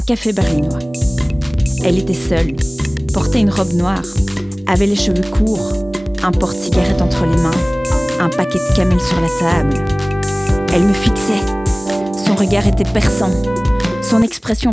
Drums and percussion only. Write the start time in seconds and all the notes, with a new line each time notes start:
0.41 kick, closed hi-hat
0.63 closed hi-hat
0.80 closed hi-hat
1.01 kick, closed hi-hat
1.20 cross-stick, closed hi-hat
1.41 closed hi-hat
1.58 kick, closed hi-hat
1.81 cross-stick, closed hi-hat
1.99 closed hi-hat
2.20 closed hi-hat
2.37 kick, closed hi-hat
2.59 kick, closed hi-hat
2.78 cross-stick, closed hi-hat
2.99 closed hi-hat
3.18 closed hi-hat
3.39 closed hi-hat
3.57 closed hi-hat
3.79 closed hi-hat
3.96 closed hi-hat
4.17 kick, closed hi-hat
4.36 cross-stick, closed hi-hat
4.58 closed hi-hat
4.74 kick, closed hi-hat
4.97 cross-stick, closed hi-hat
5.16 closed hi-hat
5.35 kick, cross-stick, closed hi-hat
5.55 closed hi-hat
5.74 closed hi-hat
5.94 cross-stick, closed hi-hat
6.15 closed hi-hat
6.33 kick, closed hi-hat
6.54 closed hi-hat
6.72 kick, closed hi-hat, crash
6.94 closed hi-hat
7.12 closed hi-hat
7.33 kick, closed hi-hat
7.52 finger snap, snare, closed hi-hat
7.73 closed hi-hat
7.90 kick, closed hi-hat
8.13 snare, closed hi-hat
8.32 closed hi-hat
8.53 closed hi-hat
8.69 kick, closed hi-hat
8.91 kick, closed hi-hat
9.10 finger snap, snare, closed hi-hat
9.31 closed hi-hat
9.50 closed hi-hat
9.71 closed hi-hat
9.89 closed hi-hat
10.11 closed hi-hat
10.28 closed hi-hat
10.49 kick, closed hi-hat
10.68 finger snap, snare, closed hi-hat
10.89 closed hi-hat
11.06 kick, closed hi-hat
11.28 snare, closed hi-hat
11.47 closed hi-hat
11.67 kick, snare, closed hi-hat
11.87 closed hi-hat
12.06 closed hi-hat
12.25 finger snap, snare, closed hi-hat
12.47 closed hi-hat
12.65 kick, closed hi-hat
12.87 closed hi-hat
13.04 kick, closed hi-hat
13.26 closed hi-hat
13.44 closed hi-hat
13.65 kick, closed hi-hat
13.84 finger snap, snare, closed hi-hat
14.05 closed hi-hat